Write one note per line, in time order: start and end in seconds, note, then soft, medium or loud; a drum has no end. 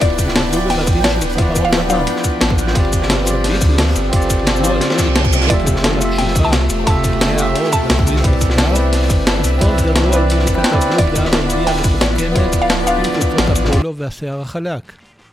0.00 0.89 D1 medium
0.00 5.46 F3 medium
0.00 0.48 B3 medium
0.00 0.50 E4 medium
0.00 0.51 F4 medium
0.00 2.72 B4 medium
0.00 0.22 D5 medium
0.00 2.72 G5 medium
0.00 kick loud
0.00 closed hi-hat medium
0.00 ride medium
0.05 0.53 D5 loud
0.10 ride soft
0.18 kick medium
0.18 closed hi-hat medium
0.18 ride medium
0.18 cabasa medium
0.28 snare medium
0.36 snare loud
0.36 closed hi-hat medium
0.36 ride medium
0.45 ride soft
0.49 1.34 B3 medium
0.49 1.36 E4 medium
0.49 closed hi-hat medium
0.49 ride medium
0.49 cabasa medium
0.54 1.37 F4 medium
0.54 1.38 D5 medium
0.70 0.91 G5 medium
0.70 snare soft
0.70 closed hi-hat medium
0.70 open hi-hat medium
0.79 snare soft
0.87 1.20 A1 loud
0.87 kick loud
0.87 closed hi-hat medium
0.87 ride medium
0.87 cabasa medium
1.04 1.25 D5 medium
1.04 snare loud
1.04 closed hi-hat medium
1.04 ride medium
1.21 1.37 D1 loud
1.21 closed hi-hat medium
1.21 ride medium
1.21 cabasa medium
1.35 2.06 D1 loud
1.35 1.85 B3 medium
1.35 1.87 E4 medium
1.35 kick loud
1.35 closed hi-hat medium
1.35 ride medium
1.40 1.89 F4 medium
1.40 1.90 D5 medium
1.56 kick medium
1.56 closed hi-hat medium
1.56 ride medium
1.56 cabasa medium
1.65 1.85 F5 medium
1.65 ride soft
1.73 snare loud
1.73 closed hi-hat medium
1.73 ride medium
1.87 2.72 B3 medium
1.87 2.73 D4 medium
1.87 2.38 F5 medium
1.87 closed hi-hat medium
1.87 ride medium
1.87 cabasa medium
1.91 2.73 F4 medium
1.91 2.75 D5 medium
2.07 closed hi-hat medium
2.07 ride medium
2.16 snare soft
2.24 kick medium
2.24 closed hi-hat medium
2.24 ride medium
2.24 cabasa medium
2.41 2.74 A1 loud
2.41 snare loud
2.41 closed hi-hat medium
2.41 ride medium
2.50 kick loud
2.58 closed hi-hat medium
2.58 ride medium
2.58 cabasa medium
2.67 snare medium
2.72 3.63 G1 medium
2.72 3.22 C4 medium
2.72 5.47 C4 medium
2.72 3.25 F4 medium
2.72 5.47 A4 medium
2.72 kick loud
2.72 closed hi-hat medium
2.72 ride medium
2.77 3.26 G4 medium
2.77 3.27 D5 medium
2.85 ride soft
2.93 kick medium
2.93 closed hi-hat medium
2.93 ride medium
2.93 cabasa medium
3.02 snare medium
3.10 snare loud
3.10 closed hi-hat medium
3.10 ride medium
3.19 ride soft
3.23 4.08 C4 medium
3.23 4.10 F4 medium
3.23 closed hi-hat medium
3.23 ride medium
3.23 cabasa medium
3.28 4.11 G4 medium
3.28 4.12 D5 medium
3.44 snare soft
3.44 closed hi-hat loud
3.44 open hi-hat medium
3.53 snare soft
3.61 3.94 D2 loud
3.61 kick loud
3.61 closed hi-hat medium
3.61 ride medium
3.61 cabasa medium
3.78 snare loud
3.78 closed hi-hat medium
3.78 ride medium
3.95 4.11 G1 loud
3.95 closed hi-hat medium
3.95 ride medium
3.95 cabasa medium
4.09 4.80 G1 medium
4.09 4.59 C4 medium
4.09 4.62 F4 medium
4.09 kick loud
4.09 closed hi-hat loud
4.09 ride medium
4.14 4.63 G4 medium
4.14 4.64 D5 loud
4.22 cabasa soft
4.30 kick medium
4.30 closed hi-hat medium
4.30 ride medium
4.30 cabasa medium
4.39 ride soft
4.46 snare loud
4.46 closed hi-hat loud
4.46 ride medium
4.56 cabasa soft
4.61 5.46 C4 medium
4.61 5.47 F4 medium
4.61 closed hi-hat medium
4.61 ride medium
4.61 cabasa medium
4.65 5.49 G4 medium
4.65 5.50 D5 medium
4.81 snare loud
4.81 closed hi-hat loud
4.81 ride medium
4.81 reverse cymbal medium
4.90 snare loud
4.90 ride medium
4.98 kick medium
4.98 snare loud
4.98 snare soft
4.98 closed hi-hat medium
4.98 ride medium
4.98 cabasa medium
5.07 5.49 C2 medium
5.16 snare loud
5.16 closed hi-hat loud
5.25 kick loud
5.25 cabasa soft
5.33 closed hi-hat medium
5.33 ride medium
5.33 cabasa medium
5.41 snare medium
5.41 closed hi-hat soft
5.46 6.37 F1 loud
5.46 5.97 A3 medium
5.46 8.21 A3 medium
5.46 5.99 F4 medium
5.46 8.21 G4 medium
5.46 5.71 D5 medium
5.46 10.94 E5 medium
5.46 kick loud
5.46 closed hi-hat loud
5.46 ride medium
5.51 6.00 G4 medium
5.51 6.01 E5 loud
5.59 ride soft
5.66 kick medium
5.66 closed hi-hat medium
5.66 ride medium
5.66 cabasa medium
5.76 snare medium
5.84 snare loud
5.84 closed hi-hat loud
5.84 ride medium
5.93 ride soft
5.98 6.82 A3 medium
5.98 6.85 F4 medium
5.98 closed hi-hat medium
5.98 ride medium
5.98 cabasa medium
6.03 6.86 G4 medium
6.03 6.87 E5 medium
6.18 6.39 G5 medium
6.18 snare soft
6.18 closed hi-hat medium
6.18 open hi-hat medium
6.27 snare soft
6.35 6.69 C2 loud
6.35 kick loud
6.35 closed hi-hat medium
6.35 ride medium
6.35 cabasa medium
6.45 6.70 A5 medium
6.52 snare loud
6.52 closed hi-hat loud
6.52 ride medium
6.70 6.85 F1 medium
6.70 closed hi-hat medium
6.70 ride medium
6.70 cabasa medium
6.83 7.54 F1 loud
6.83 7.34 A3 medium
6.83 7.36 F4 medium
6.83 7.08 A5 medium
6.83 kick loud
6.83 closed hi-hat loud
6.83 ride medium
6.88 7.37 G4 medium
6.88 7.38 E5 loud
7.04 kick medium
7.04 closed hi-hat medium
7.04 ride medium
7.04 cabasa medium
7.13 ride soft
7.21 snare loud
7.21 closed hi-hat loud
7.21 ride medium
7.35 8.21 A3 medium
7.35 8.22 F4 medium
7.35 closed hi-hat medium
7.35 cabasa medium
7.39 8.23 G4 medium
7.39 8.24 E5 medium
7.39 ride medium
7.55 closed hi-hat medium
7.55 ride medium
7.64 snare soft
7.72 8.21 A5 medium
7.72 kick medium
7.72 closed hi-hat medium
7.72 ride medium
7.72 cabasa medium
7.90 8.23 C2 loud
7.90 snare loud
7.90 closed hi-hat loud
7.90 ride medium
7.99 kick loud
8.07 closed hi-hat medium
8.07 ride medium
8.07 cabasa medium
8.16 snare medium
8.21 9.11 C2 medium
8.21 8.71 C4 medium
8.21 10.96 D4 medium
8.21 8.73 E4 medium
8.21 13.69 B4 medium
8.21 kick loud
8.21 closed hi-hat loud
8.25 8.74 B4 medium
8.25 8.75 D5 loud
8.25 ride medium
8.33 ride soft
8.41 kick medium
8.41 closed hi-hat medium
8.41 ride medium
8.41 cabasa medium
8.50 snare medium
8.58 snare loud
8.58 closed hi-hat loud
8.58 ride medium
8.67 ride soft
8.72 9.57 C4 medium
8.72 9.59 E4 medium
8.72 closed hi-hat medium
8.72 ride medium
8.72 cabasa medium
8.77 9.60 B4 medium
8.77 9.61 D5 medium
8.93 snare soft
8.93 closed hi-hat loud
8.93 open hi-hat medium
9.02 snare soft
9.10 9.43 G1 loud
9.10 kick loud
9.10 closed hi-hat medium
9.10 ride medium
9.10 cabasa medium
9.27 snare loud
9.27 closed hi-hat loud
9.27 ride medium
9.44 9.60 C2 medium
9.44 closed hi-hat medium
9.44 ride medium
9.44 cabasa medium
9.58 10.49 C2 loud
9.58 10.08 C4 medium
9.58 10.10 E4 medium
9.58 kick loud
9.58 closed hi-hat medium
9.58 ride medium
9.62 10.11 B4 medium
9.62 10.13 D5 medium
9.78 kick medium
9.78 closed hi-hat medium
9.78 ride medium
9.78 cabasa medium
9.87 ride soft
9.95 snare loud
9.95 closed hi-hat medium
9.95 ride medium
10.09 10.53 C4 medium
10.09 10.54 E4 medium
10.09 closed hi-hat medium
10.09 ride medium
10.09 cabasa medium
10.14 10.55 B4 medium
10.14 10.56 D5 medium
10.30 closed hi-hat medium
10.30 ride medium
10.39 snare soft
10.47 10.63 G1 loud
10.47 kick medium
10.47 closed hi-hat medium
10.47 ride medium
10.47 cabasa medium
10.54 10.70 C4 medium
10.54 10.71 E4 medium
10.54 10.71 B4 medium
10.54 10.72 G5 loud
10.64 snare loud
10.64 closed hi-hat medium
10.64 ride medium
10.71 10.96 C4 loud
10.71 10.96 E4 medium
10.71 10.97 B4 medium
10.71 10.97 D5 loud
10.71 kick loud
10.81 closed hi-hat medium
10.81 ride medium
10.81 cabasa medium
10.90 snare medium
10.95 11.86 D1 loud
10.95 13.70 F3 medium
10.95 11.45 B3 medium
10.95 11.47 E4 medium
10.95 13.70 D5 medium
10.95 11.19 D5 medium
10.95 kick loud
10.95 closed hi-hat medium
10.95 ride medium
11.00 11.49 F4 medium
11.00 11.50 D5 medium
11.07 ride soft
11.16 kick medium
11.16 closed hi-hat medium
11.16 ride medium
11.16 cabasa medium
11.25 snare medium
11.33 snare loud
11.33 closed hi-hat medium
11.33 ride medium
11.42 ride soft
11.46 12.31 B3 medium
11.46 12.33 E4 medium
11.46 closed hi-hat medium
11.46 ride medium
11.46 cabasa medium
11.51 12.34 F4 medium
11.51 12.35 D5 medium
11.67 11.88 G5 medium
11.67 snare soft
11.67 closed hi-hat medium
11.67 open hi-hat medium
11.76 snare soft
11.84 12.17 A1 loud
11.84 kick loud
11.84 closed hi-hat medium
11.84 ride medium
11.84 cabasa medium
12.01 12.22 D5 medium
12.01 snare loud
12.01 closed hi-hat medium
12.01 ride medium
12.18 12.34 D1 loud
12.18 closed hi-hat medium
12.18 ride medium
12.18 cabasa medium
12.32 13.03 D1 loud
12.32 12.82 B3 medium
12.32 12.84 E4 medium
12.32 kick loud
12.32 closed hi-hat medium
12.32 ride medium
12.37 12.86 F4 medium
12.37 12.87 D5 medium
12.53 kick medium
12.53 closed hi-hat medium
12.53 ride medium
12.53 cabasa medium
12.62 12.82 F5 loud
12.62 ride soft
12.69 snare loud
12.69 closed hi-hat medium
12.69 ride medium
12.83 13.69 B3 medium
12.83 13.70 D4 medium
12.83 13.35 F5 medium
12.83 closed hi-hat medium
12.83 cabasa medium
12.88 13.70 F4 medium
12.88 13.72 D5 loud
12.88 ride medium
13.04 closed hi-hat medium
13.04 ride loud
13.13 snare soft
13.21 kick medium
13.21 closed hi-hat medium
13.21 ride medium
13.21 cabasa medium
13.38 13.71 A1 loud
13.38 snare loud
13.38 closed hi-hat medium
13.38 ride loud
13.47 kick loud
13.55 closed hi-hat medium
13.55 ride medium
13.55 cabasa medium
13.65 snare medium
13.69 13.82 G1 loud
13.69 13.82 C4 medium
13.69 13.82 F4 medium
13.69 kick loud
13.69 closed hi-hat medium
13.69 ride medium
13.74 13.82 G4 medium
13.74 13.82 D5 loud